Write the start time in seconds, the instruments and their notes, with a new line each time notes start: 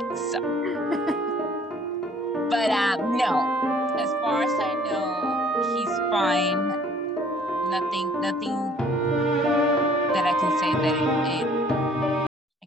Already playing: flugelhorn C5
0.10 felt piano F4, flugelhorn A#4
0.43 felt piano D4
0.75 felt piano D4, flugelhorn G#4
1.07 felt piano F4
1.39 felt piano D#4
1.71 felt piano F4
2.03 felt piano F4, flugelhorn A#4
2.35 felt piano D4
2.67 felt piano C4
2.99 felt piano D#4, flugelhorn C5
3.30 felt piano C4
3.62 felt piano C4, flugelhorn D5
3.94 felt piano D#4
4.26 felt piano D4, flugelhorn C5
4.58 felt piano D#4, flugelhorn D5
4.91 felt piano D#4, flugelhorn D#5
5.23 felt piano C4
5.55 felt piano A#3
5.87 felt piano F4, flugelhorn F5
6.19 felt piano D4, flugelhorn D5
6.52 felt piano D4
6.84 felt piano F4
7.17 felt piano D#4, flugelhorn C5
7.48 felt piano F4
7.81 felt piano F4
8.14 felt piano D4
8.46 felt piano C4
8.78 viola D4, felt piano F4, flugelhorn A#4, frame drum
9.11 felt piano D4
9.44 felt piano D4, flugelhorn D5, celesta F5
9.77 felt piano F4, frame drum
10.08 viola D#4, flugelhorn C5, felt piano D5
10.41 felt piano D#4, frame drum
10.73 felt piano D#4, flugelhorn A#4, frame drum
11.06 felt piano C4
11.38 felt piano A#3, flugelhorn G#4
11.68 viola D#4, felt piano D#4, flugelhorn G4, frame drum
12.02 felt piano D5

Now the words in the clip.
So, but um, no, as far as I know, he's fine. Nothing, nothing that I can say that it, it I